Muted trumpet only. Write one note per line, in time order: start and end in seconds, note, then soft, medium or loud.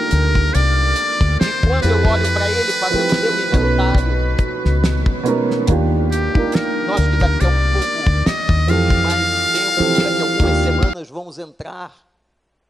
0.00 0.56 A#4 medium
0.54 1.39 D5 medium
1.40 1.80 C5 medium
1.82 5.21 B4 medium
6.11 6.56 G4 medium
6.55 7.42 A#4 medium
7.41 8.28 D5 medium
8.27 8.71 D#5 medium
8.70 10.93 F5 loud